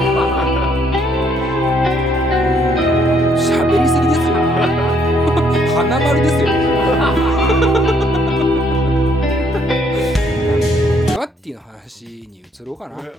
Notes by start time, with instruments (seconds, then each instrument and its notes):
Already playing: analog synth pad C2 C3 E4 B4, electric slide guitar B4
0.00 clean electric guitar G4
0.46 clean electric guitar E4
0.92 clean electric guitar E4, electric slide guitar A4, analog synth pad C5
1.61 electric slide guitar G4
1.85 clean electric guitar D4, electric slide guitar G4
2.31 clean electric guitar C4, electric slide guitar F#4
2.77 analog synth pad E2 B2 G#4 D#5, electric slide guitar E4, clean electric guitar D#5
3.69 clean electric guitar F#4
4.15 clean electric guitar E4
4.62 clean electric guitar E4, electric slide guitar G#4
5.54 clean electric guitar D#4, electric slide guitar G#4
6.00 clean electric guitar C#4, electric slide guitar B4
6.46 analog synth pad C2 C3 E4 B4, clean electric guitar E4, electric slide guitar G4
7.17 electric slide guitar E4
7.38 clean electric guitar G4
7.84 clean electric guitar E4, electric slide guitar G4
8.30 clean electric guitar E4
9.23 clean electric guitar D4
9.69 clean electric guitar C4, electric slide guitar B4
10.15 analog synth pad E2 B2 G#4 D#5, clean electric guitar D#4, electric slide guitar G#4, kick, closed hi-hat
10.61 closed hi-hat
11.08 clean electric guitar F#4, snare, closed hi-hat